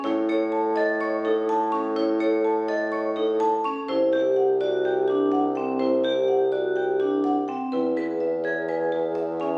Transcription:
Already playing: vibraphone C#4, marimba C#6
0.04 bassoon A2, vibraphone E4, marimba C#5
0.29 marimba A4, vibraphone C#5
0.52 marimba A5
0.76 vibraphone A4, marimba D#5
1.01 vibraphone C#5, marimba C#6
1.25 vibraphone D#4, marimba A4
1.49 marimba A5
1.72 vibraphone C#4, marimba C#6
1.96 vibraphone E4, marimba C#5
2.20 marimba A4, vibraphone C#5
2.44 marimba A5
2.68 vibraphone A4, marimba D#5
2.92 vibraphone C#5, marimba C#6
3.16 vibraphone D#4, marimba A4
3.40 marimba A5
3.64 vibraphone C#4, marimba C#6
3.89 bassoon C2, vibraphone E4, marimba C5
4.13 marimba G4, vibraphone G4
4.36 marimba F#5
4.61 vibraphone F#4, marimba D5
4.85 vibraphone G4, marimba G5
5.08 vibraphone D4, marimba G4
5.32 marimba F#5
5.55 vibraphone C4, marimba G5
5.79 vibraphone E4, marimba C5
6.04 marimba G4, vibraphone G4
6.28 marimba F#5
6.52 vibraphone F#4, marimba D5
6.76 vibraphone G4, marimba G5
7.00 vibraphone D4, marimba G4
7.24 marimba F#5
7.48 vibraphone C4, marimba G5
7.72 bassoon E2, vibraphone E4, marimba B4
7.97 marimba G#4, vibraphone B4
8.20 marimba E5
8.44 vibraphone G#4, marimba C#5
8.69 vibraphone B4, marimba G#5
8.92 marimba G#4
9.15 marimba E5
9.40 vibraphone C#4, marimba G#5

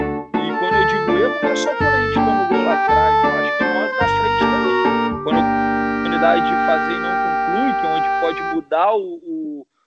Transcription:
Already playing: hollow-body jazz guitar A3 D4 F#4 A4
0.34 hollow-body jazz guitar A3 D4 F#4 A4
0.49 bandoneon A4 A#4
0.70 upright bass D2, bandoneon A4
1.08 hollow-body jazz guitar A3 D4 F4 A4, bandoneon D5
1.42 hollow-body jazz guitar A3 D4 F4 A4, bandoneon C5
1.65 bandoneon A#4 C5
1.71 bandoneon A#4
1.80 upright bass G1, bandoneon A4
2.16 hollow-body jazz guitar A#3 D4 G4 A4, bandoneon G4
2.51 hollow-body jazz guitar A#3 D4 G4 A4, bandoneon A#4
2.70 bandoneon G4
2.88 upright bass D2, bandoneon A4
3.24 hollow-body jazz guitar A3 D4 F#4 A4, bandoneon D5
3.60 hollow-body jazz guitar A3 D4 F#4 A4, bandoneon C5
3.92 bandoneon C5
4.00 upright bass G1, bandoneon A#4
4.41 hollow-body jazz guitar A#3 D4 G4 A4, clarinet G4
4.63 clarinet F#4
4.85 upright bass A1, hollow-body jazz guitar A#3 D4 G4 A4, clarinet G4
5.11 upright bass G1
5.31 upright bass G1, hollow-body jazz guitar A#3 D4 G4 A#4, bandoneon G4, clarinet A#4

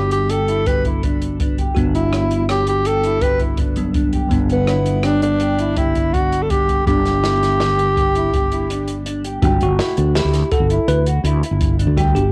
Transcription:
Already playing: fretless electric bass G1, tine electric piano G3 B3 D4 F#4, tenor saxophone G4, clean electric guitar G4
0.11 tenor saxophone G4, closed hi-hat
0.29 clean electric guitar G4, tenor saxophone A4, closed hi-hat
0.48 clean electric guitar E4, closed hi-hat
0.66 clean electric guitar G4, tenor saxophone B4, kick, closed hi-hat
0.85 clean electric guitar E4, kick, closed hi-hat
1.03 clean electric guitar D4, kick, closed hi-hat
1.22 closed hi-hat
1.40 clean electric guitar D4, kick, closed hi-hat
1.58 clean electric guitar G4, kick, closed hi-hat
1.75 fretless electric bass G1, tine electric piano G3 B3 D4 F#4, clean electric guitar D4, kick, closed hi-hat
1.95 tenor saxophone E4, closed hi-hat
2.13 clean electric guitar E4, cross-stick, closed hi-hat
2.31 closed hi-hat
2.49 clean electric guitar G4, tenor saxophone G4, cross-stick, closed hi-hat
2.67 tenor saxophone G4, closed hi-hat
2.85 clean electric guitar G4, tenor saxophone A4, closed hi-hat
3.04 clean electric guitar E4, closed hi-hat
3.21 clean electric guitar G4, tenor saxophone B4, kick, closed hi-hat
3.39 clean electric guitar E4, kick, closed hi-hat
3.57 clean electric guitar D4, kick, closed hi-hat
3.76 tine electric piano F#3 G3 B3 D4, closed hi-hat
3.94 clean electric guitar D4, kick, closed hi-hat
4.13 clean electric guitar G4, kick, closed hi-hat
4.29 fretless electric bass G1, tine electric piano D3 G3 B3 D4, clean electric guitar D4, kick, closed hi-hat
4.49 tenor saxophone B3, closed hi-hat
4.67 clean electric guitar E4, cross-stick, closed hi-hat
4.86 closed hi-hat
5.03 tenor saxophone D4, clean electric guitar G4, cross-stick, closed hi-hat
5.22 tenor saxophone D4, closed hi-hat
5.40 clean electric guitar G4, closed hi-hat
5.59 clean electric guitar E4, closed hi-hat
5.77 tenor saxophone E4, clean electric guitar G4, kick, closed hi-hat
5.95 clean electric guitar E4, kick, closed hi-hat
6.14 clean electric guitar D4, tenor saxophone F#4, kick, closed hi-hat
6.32 closed hi-hat
6.43 tenor saxophone A4
6.50 clean electric guitar D4, tenor saxophone G4, kick, closed hi-hat
6.69 clean electric guitar G4, kick, closed hi-hat
6.86 fretless electric bass G1, tine electric piano D3 G3 B3 D4, clean electric guitar D4, tenor saxophone G4, kick, closed hi-hat
7.05 snare, closed hi-hat
7.23 clean electric guitar E4, snare, closed hi-hat
7.43 snare, closed hi-hat
7.60 clean electric guitar G4, snare, closed hi-hat
7.79 closed hi-hat
7.96 clean electric guitar G4, kick, closed hi-hat
8.15 clean electric guitar E4, closed hi-hat
8.34 clean electric guitar G4, kick, closed hi-hat
8.52 clean electric guitar E4, closed hi-hat
8.70 clean electric guitar D4, closed hi-hat
8.88 closed hi-hat
9.06 clean electric guitar D4, closed hi-hat
9.25 clean electric guitar G4, closed hi-hat
9.42 fretless electric bass G1, tine electric piano G3 D4 F#4, clean electric guitar G4, kick, closed hi-hat
9.61 fretless electric bass G1, tine electric piano F#4, closed hi-hat
9.79 clean electric guitar E4, snare, closed hi-hat
9.97 fretless electric bass D2, clean electric guitar D4, closed hi-hat
10.15 clean electric guitar E4, tine electric piano G4, snare, closed hi-hat
10.25 fretless electric bass D2
10.33 snare, closed hi-hat
10.52 clean electric guitar F#4, tine electric piano A4, kick, closed hi-hat
10.60 fretless electric bass G1
10.70 clean electric guitar E4, closed hi-hat
10.88 fretless electric bass D2, tine electric piano B4, closed hi-hat
11.06 clean electric guitar F#4, closed hi-hat
11.24 fretless electric bass D2, clean electric guitar E4, closed hi-hat
11.43 clean electric guitar E4, closed hi-hat
11.51 fretless electric bass G1
11.61 kick, closed hi-hat
11.79 clean electric guitar D4, closed hi-hat
11.87 fretless electric bass D2
11.97 tine electric piano G3 D4 F#4, clean electric guitar G4, kick, closed hi-hat
12.15 fretless electric bass G1, tine electric piano G4, closed hi-hat

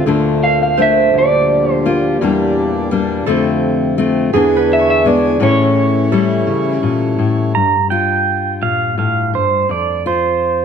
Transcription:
Already playing: harmonium D2, harp F4 A4
0.05 steel-string acoustic guitar D2 D3 A3 A#3 D4, harmonium A#2 C4
0.43 clean electric guitar F5
0.63 clean electric guitar F5
0.77 steel-string acoustic guitar A3 A#3 D4, harp C5
0.82 clean electric guitar E5
1.14 steel-string acoustic guitar D2, harmonium A#2 F3 G3
1.19 clean electric guitar D5
1.72 clean electric guitar C5
1.86 steel-string acoustic guitar A#3 F4
2.20 harmonium E2 D4, steel-string acoustic guitar E2 E3 G3 A#3 D4
2.91 steel-string acoustic guitar G3 A#3 D4
3.25 harmonium F2 C3, steel-string acoustic guitar F2 D3 A3 C4, harp A4
3.29 steel-string acoustic guitar F4
3.98 steel-string acoustic guitar A3 C4 F4
4.33 harmonium E2 D3 G#5, steel-string acoustic guitar E2 E3 B3 D4, harp G#4
4.56 harp B4
4.73 clean electric guitar E5
4.79 harp C#6
4.90 clean electric guitar E5
5.05 steel-string acoustic guitar G#3 B3 D4, clean electric guitar D5
5.40 steel-string acoustic guitar A2 E3 C#4 E4, harmonium E3 A3 C#5, clean electric guitar C#5
6.12 steel-string acoustic guitar G3 C#4 E4, harp A4
6.47 steel-string acoustic guitar C#3
6.83 steel-string acoustic guitar A#2
7.19 steel-string acoustic guitar A2
7.55 steel-string acoustic guitar G2, pedal steel guitar A#5
7.90 steel-string acoustic guitar F4, pedal steel guitar G5
8.62 steel-string acoustic guitar A#2, pedal steel guitar F5
8.98 steel-string acoustic guitar A2, pedal steel guitar F5
9.34 steel-string acoustic guitar G2, pedal steel guitar C5
9.69 steel-string acoustic guitar F2, pedal steel guitar D5
10.06 steel-string acoustic guitar F4, pedal steel guitar C5

